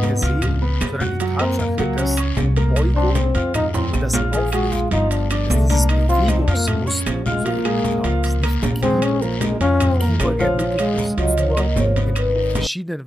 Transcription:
Already playing: G#2 B3 D#4 D#5 D#6
0.03 high conga, high timbale, low timbale, short guiro, maracas
0.22 C#2 F4 F5 F6, high conga, high timbale, short guiro, maracas
0.42 high conga, low conga, high timbale, long guiro, claves, maracas
0.62 B3 B4 B5, high conga
0.81 F#2, high conga, high timbale, low timbale, short guiro, claves, maracas
1.00 F#4 F#5 F#6, high conga, short guiro, maracas
1.20 F#3 F#4 F#5, high conga, high timbale, long guiro, maracas
1.39 A#3 C4 A#4 A#5, high conga, high timbale, claves
1.59 A#3, high conga, low timbale, short guiro, maracas
1.78 C#2 F#3 F#4 F#5, high timbale, short guiro, maracas
1.98 C#4, high conga, high timbale, long guiro, maracas
2.17 C#4 C#5 C#6, high conga, high timbale, claves, maracas
2.37 C2, high conga, low timbale, short guiro, maracas
2.56 A#3 A#4 A#5, high conga, high timbale, short guiro, maracas
2.76 high conga, high timbale, long guiro, claves, maracas
2.96 C4 D4 C5 C6, high conga
3.15 C4, high conga, high timbale, low timbale, short guiro, maracas
3.34 F2 F4 F5 F6, high conga, high timbale, short guiro, maracas
3.54 D#4, high conga, low conga, high timbale, long guiro, claves, maracas
3.74 C4 C5 C6, high conga, low conga, high timbale, maracas
3.93 A#1, high conga, low timbale, short guiro, claves, maracas
4.13 F4 F5 F6, high conga, low timbale, short guiro, maracas
4.33 F3 F4 G#4 F5, high conga, high timbale, long guiro, maracas
4.52 G#3 F#4 G#4 G#5, high conga, high timbale, claves
4.72 F4, high conga, low timbale, short guiro, maracas
4.91 G1 F3 D#4 F4 F5, high conga, high timbale, short guiro, maracas
5.11 D4, high conga, high timbale, long guiro, maracas
5.31 F3 D4 D5 D6, high conga, high timbale, claves, maracas
5.50 C2 A3, high conga, low timbale, short guiro, maracas
5.70 A#3 D4 A#4 A#5, high conga, high timbale, short guiro, maracas
5.89 D#4, high conga, high timbale, long guiro, claves, maracas
6.09 C4 F4 C5 C6, high conga, maracas
6.28 D#4, high conga, high timbale, low timbale, short guiro, maracas
6.42 D4
6.47 F2 F4 F5 F6, high conga, high timbale, short guiro, maracas
6.55 A#3
6.67 A3, high conga, low conga, high timbale, long guiro, claves, maracas
6.87 C#3 C#4 C#5 C#6, high conga, maracas
7.06 A#1 F3, high conga, high timbale, low timbale, short guiro, claves, maracas
7.26 G#3 F4 F5 F6, high conga, short guiro, maracas
7.45 F3 A#3 F4 F5, high conga, high timbale, long guiro, maracas
7.65 G#3 G#4 G#5, high conga, high timbale, claves
7.84 high conga, low timbale, short guiro, maracas
8.04 C#2 F3 F4 F5, high conga, high timbale, short guiro, maracas
8.24 high conga, high timbale, long guiro, maracas
8.43 A#3 A#4 A#5, high conga, high timbale, claves
8.63 A#1, high conga, low timbale, short guiro, maracas
8.82 G#3 C4 G#4 G#5, high conga, high timbale, short guiro, maracas
9.02 C#4, high timbale, long guiro, claves, maracas
9.22 F3 A#3 A#4 A#5, high conga, maracas
9.41 G#3, high conga, high timbale, low timbale, short guiro, maracas
9.60 F2 C#4 F4 F5 F6, high conga, high timbale, short guiro, maracas
9.80 high conga, low conga, high timbale, long guiro, claves, maracas
10.00 A#3 A#4 A#5, high conga, maracas
10.19 A#1 C#3 A#4, high conga, high timbale, low timbale, short guiro, claves, maracas
10.39 F3 F4 C#5 F5 F6, high conga, short guiro, maracas
10.59 F3 F4, high conga, high timbale, long guiro, maracas
10.78 G#3 G#4 F5, high conga, high timbale, claves, maracas
10.98 high conga, low timbale, short guiro, maracas
11.17 C#2 F3 F#3 F4 D#5, high conga, high timbale, short guiro, maracas
11.37 F3 C#5, high conga, high timbale, long guiro, maracas
11.57 F#3 A#3 A#4 D#5, high conga, high timbale, claves, maracas
11.76 G#1 F3 C#5, high conga, low timbale, short guiro, maracas
11.96 B3 B4, high conga, high timbale, short guiro, maracas
12.15 D#3 B4, high conga, high timbale, long guiro, claves, maracas
12.36 D#4 D#5, high conga
12.55 high conga, high timbale, low timbale, short guiro, maracas

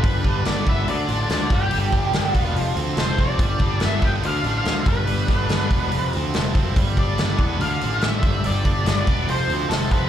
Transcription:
Already playing: B4
0.04 G1 G2 G3, kick, open hi-hat
0.23 G1 G3 D4, kick, open hi-hat
0.44 G1 B3 D4 D5, snare, open hi-hat
0.66 G1 B3 B4 E5, kick, open hi-hat
0.86 D2 D3 D5, open hi-hat
0.90 D3
1.06 A1 F3 D4, open hi-hat
1.21 D5
1.27 D2 A3, snare, open hi-hat
1.32 D3
1.48 G1 G2, kick, open hi-hat
1.53 G3 G4
1.69 G1 G2 G3, open hi-hat
1.92 G1 G3 D4, kick, open hi-hat
2.13 G1 B3 D4, snare, open hi-hat
2.35 E1 B3 F4 B4, kick, open hi-hat
2.54 F1 F2 F3, open hi-hat
2.76 D2 F3 C4, open hi-hat
2.97 F1 A3 C5, snare, open hi-hat
3.18 F1 F3 C4 D5, kick, open hi-hat
3.39 G1 G2 G3, kick, open hi-hat
3.59 G1 G3 D4, kick, open hi-hat
3.80 G1 B3 D4, snare, open hi-hat
3.85 E5
4.02 G1 B3 B4 G5, kick, open hi-hat
4.22 D2 D3 F5, open hi-hat
4.43 A1 F3 D4, open hi-hat
4.58 F5
4.64 D2 D3 A3, snare, open hi-hat
4.85 G1 G2 G3 B4, kick, open hi-hat
5.05 G1 G2, open hi-hat
5.09 G3
5.27 G1 G3 D4, kick, snare, open hi-hat
5.48 G1 D4, snare, open hi-hat
5.52 B3
5.69 E1 B3, kick, open hi-hat
5.73 B4
5.91 F1 F2 F3, open hi-hat
6.13 D2 F3 C4, open hi-hat
6.33 F1 A3, snare, open hi-hat
6.54 F#1 F3 C4, kick, open hi-hat
6.74 G1 G2, kick, open hi-hat
6.79 G3
6.97 G1 G3 D4 D5, kick, open hi-hat
7.18 G1 B3 D4, snare, open hi-hat
7.38 E2 B3 B4, kick, open hi-hat
7.60 D2 D3 F5, open hi-hat
7.81 A1 F3 D4, open hi-hat
8.01 A1 D3 A3 E5, snare, open hi-hat
8.23 G1 G2 G3, kick, open hi-hat
8.44 G1 G2 G3 D5, open hi-hat
8.64 G1 G3 D4, kick, open hi-hat
8.83 G1 B3 D4, snare, open hi-hat
9.06 E1 B3 B4, kick, open hi-hat
9.26 F1 F2 F3 C5, open hi-hat
9.46 D2 F3 C4, open hi-hat
9.69 F1 A3 A4, snare, open hi-hat
9.90 F1 F3 C4 B4, kick, open hi-hat

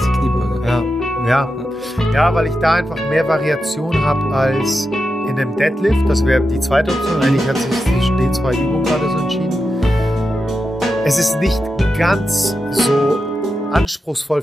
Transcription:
0.01 B1 B3 F#4
0.18 B3
0.34 B3
0.50 B3
0.66 B3 E4
0.83 B3
1.00 F#4
1.16 B3
1.32 B3
1.48 B3
1.64 B3
1.82 B3
1.98 A1 A3 A4
2.14 E4
2.31 F#4
2.43 E4 G#4
2.63 A3
2.79 E4
2.95 A3 C#5
3.11 E4
3.27 F#4
3.44 E4
3.61 A3
3.78 E4
3.93 G#1 G#3 F#4
4.09 D4
4.25 G#3
4.41 D4
4.53 F#4
4.59 G#3 E4
4.75 D4
4.92 G#3 F#4
5.08 D4
5.24 G#3
5.40 D4
5.56 G#3
5.72 D4
5.89 C#2 C#3 E4
6.05 G#3
6.22 C#4
6.39 G#3
6.54 C#3
6.71 G#3
6.87 C#3 G#4, snare
7.03 G#3, snare
7.20 C#4, snare
7.37 G#3, snare
7.54 C#3, snare
7.69 G#3, snare
7.86 B1 B2 F#3 B3 D4 F#4 C#5, kick, closed hi-hat
8.03 F#3
8.19 B3 D4 F#4 C#5, closed hi-hat
8.35 F#3
8.51 B2 B3 D4 E4 F#4 C#5, closed hi-hat
8.67 F#3
8.83 B2 F#3 B3 D4 F#4 C#5, snare, closed hi-hat
9.00 F#3
9.16 B3 D4 F#4, closed hi-hat
9.20 C#5
9.32 F#3
9.48 B2 D4 F#4 C#5, closed hi-hat
9.52 B3
9.58 E4
9.65 F#3
9.82 A1 A2 A3 C#4 E4 F#4 A4, kick, closed hi-hat
9.99 E4
10.15 A3 C#4 E4 F#4, closed hi-hat
10.30 E4
10.47 A3 C#4 E4 F#4, closed hi-hat
10.64 E4
10.80 A2 A3 C#4 E4 F#4 C#5, snare, closed hi-hat
10.97 E4
11.12 A3 C#4 F#4, closed hi-hat
11.17 E4
11.29 E4
11.45 A3 C#4 E4 F#4, kick, closed hi-hat
11.62 E4
11.79 G#1 G#2 E3 G#3 B3 D4 E4 B4, kick, closed hi-hat
11.97 D4
12.11 G#3 B3 D4 E4, closed hi-hat
12.28 D4
12.44 G#3 B3 D4 E4, closed hi-hat
12.61 D4
12.77 G#2 E3 G#3 B3 D4 E4 G#4, snare, closed hi-hat
12.94 D4
13.10 G#3 B3 D4 E4, closed hi-hat
13.26 D4
13.43 G#3 B3 D4 E4, closed hi-hat
13.59 D4
13.76 G#1 G#2 E3 G#3 B3 D4 E4, kick, closed hi-hat

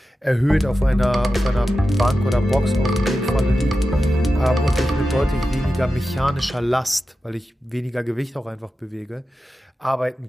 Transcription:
0.50 G1 G3 A#3 F4 A4 C5
0.60 G3, kick, closed hi-hat
0.71 G3
0.82 G4, kick
0.93 G3
1.03 G3, kick, closed hi-hat
1.14 G3, percussion blips
1.25 G3, closed hi-hat, percussion blips
1.35 G3, kick, snare
1.46 G4, percussion blips
1.57 G4, kick
1.68 G3, closed hi-hat
1.78 G2 G3, kick
1.89 D4, closed hi-hat
1.92 closed hi-hat
1.94 closed hi-hat
1.97 G4, closed hi-hat
2.00 kick, closed hi-hat, percussion blips
2.02 kick, closed hi-hat
2.05 kick, closed hi-hat
2.08 G3, closed hi-hat
2.10 kick, closed hi-hat
2.14 kick
2.18 G3, kick
2.32 G3, kick, closed hi-hat
2.43 G3
2.53 G4, kick, closed hi-hat
2.64 G3
2.75 G3, kick, closed hi-hat
2.85 G3, percussion blips
2.89 percussion blips
2.93 G3, kick, closed hi-hat, percussion blips
2.96 percussion blips
3.00 percussion blips
3.03 G3, snare, percussion blips
3.17 G4
3.28 A#1 G4, kick, percussion blips
3.39 G3, closed hi-hat
3.50 G3, kick
3.60 D4, closed hi-hat
3.71 G4, kick, percussion blips
3.82 G3, closed hi-hat
3.92 D2 D3 F3 G3 D4 F4 F5, kick
4.03 D3, closed hi-hat
4.14 D3
4.25 D4, kick, closed hi-hat
4.35 D3
4.46 D3, closed hi-hat
4.57 D3, percussion blips
4.68 D3, kick, closed hi-hat, percussion blips
4.70 closed hi-hat
4.73 closed hi-hat
4.76 D3, snare, closed hi-hat
4.89 D4, kick, percussion blips
4.92 kick
4.94 kick
4.97 kick
5.00 D4, kick
5.02 kick
5.05 kick
5.08 D3, kick, closed hi-hat
5.21 D1 D3, kick
5.32 A3
5.43 D4, kick, percussion blips
5.53 D3, closed hi-hat
5.64 F2 F3 G#3 D#4 G4 A#4, kick
5.75 F3, closed hi-hat
5.86 F3, kick
5.96 F4
6.07 F3, closed hi-hat
6.18 F3, kick, closed hi-hat
6.28 F3, percussion blips
6.39 F3, kick, closed hi-hat, percussion blips
6.43 closed hi-hat
6.46 snare, closed hi-hat
6.50 F3, closed hi-hat
6.53 closed hi-hat
6.57 F4, kick, closed hi-hat
6.71 F2 F3, percussion blips
6.82 A#3, kick, closed hi-hat
6.85 closed hi-hat
6.87 kick, closed hi-hat
6.90 F2 F3, kick, closed hi-hat
6.98 kick
7.03 F3, closed hi-hat
7.14 A#3, kick, percussion blips
7.25 F3

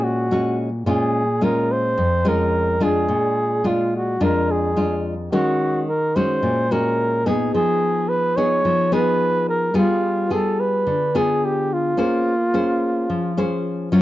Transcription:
Already playing: A#2 G#3 C#4 F#4
0.04 F#4
0.31 G#3 C#4 F#4
0.86 A#2 G#3 C#4 F4 G#4
1.41 G#3 C#4 F4 A#4
1.72 C5
1.98 F2
2.25 G#3 C#4 F4 A#4
2.80 G#3 D4 F4 G#4
3.08 A#2
3.64 G#3 D4 F4
3.97 F#4
4.20 F2 G#3 D4 F4 A#4
4.51 G#4
4.76 G#3 D4 F4
5.32 D#3 G#3 C#4 F#4
5.89 A#4
6.16 G#3 C#4 F#4 C5
6.43 A#2
6.71 G#3 C#4 F#4 A#4
7.26 B3 D#4 G#4
7.55 F3 G#4
8.09 B4
8.37 B3 D#4 G#4 C#5
8.65 F3
8.92 B3 D#4 G#4 B4
9.49 A#4
9.74 G3 B3 F4 G#4
10.30 B3 F4 G#4 A4
10.60 B4
10.87 D3
11.15 B3 F4 G#4
11.45 G4
11.73 F4
11.97 A#3 C#4 G#4 C5
12.54 C#4 G#4 C5
13.10 F3
13.37 C#4 G#4 C5
13.92 F#3 C#4 F4

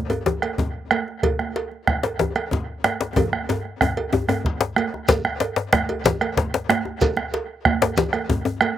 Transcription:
0.10 cowbell, djembe tone, high conga
0.26 bombo rim, djembe slap, high conga, low conga, djembe bass
0.42 bombo rim, cowbell, djembe slap, high conga
0.58 bombo low, djembe slap, djembe tone
0.91 bombo rim, cowbell, high conga
1.08 djembe slap
1.23 bombo low, cowbell, high conga, low conga, djembe bass
1.39 bombo rim, djembe slap, high conga
1.55 cowbell, djembe slap, high conga
1.71 high conga
1.87 bombo rim, bombo low, high conga
2.03 cowbell, djembe slap, high conga, djembe tone
2.19 bombo rim, djembe slap, high conga, low conga, djembe bass
2.36 bombo rim, cowbell, djembe slap, high conga
2.51 bombo low, djembe slap, djembe tone
2.84 bombo rim, cowbell, djembe slap, high conga
3.01 djembe slap, djembe tone
3.16 bombo low, cowbell, djembe tone, low conga, djembe bass
3.32 bombo rim, high conga
3.49 cowbell, djembe slap, djembe tone
3.65 bombo rim, high conga
3.81 bombo rim, bombo low, djembe tone
3.97 bombo rim, cowbell, high conga, djembe tone
4.13 high conga, djembe tone, low conga, djembe bass
4.28 bombo rim, cowbell, high conga, djembe tone
4.45 bombo low, djembe slap
4.61 djembe slap
4.76 bombo rim, cowbell, djembe slap, high conga
4.93 bombo rim, djembe slap, djembe tone
5.08 bombo rim, bombo low, cowbell, djembe slap, high conga, low conga, djembe bass, shekere
5.25 bombo rim, high conga
5.40 cowbell, djembe slap
5.56 djembe slap
5.73 bombo rim, bombo low, djembe slap, high conga
5.89 cowbell, djembe tone
6.04 djembe slap, low conga, djembe bass, shekere
6.21 bombo rim, cowbell, high conga
6.37 bombo low, djembe slap
6.54 djembe slap
6.69 bombo rim, djembe slap, high conga
6.85 djembe slap, djembe tone
7.01 bombo rim, bombo low, cowbell, high conga, low conga, djembe bass, shekere
7.17 bombo rim, high conga
7.34 cowbell, djembe slap
7.65 bombo rim, bombo low, high conga
7.82 cowbell, djembe slap, djembe tone
7.97 djembe slap, low conga, djembe bass, shekere
8.13 bombo rim, cowbell, high conga
8.29 bombo low, djembe slap, djembe tone
8.45 djembe tone
8.61 bombo rim, cowbell, high conga

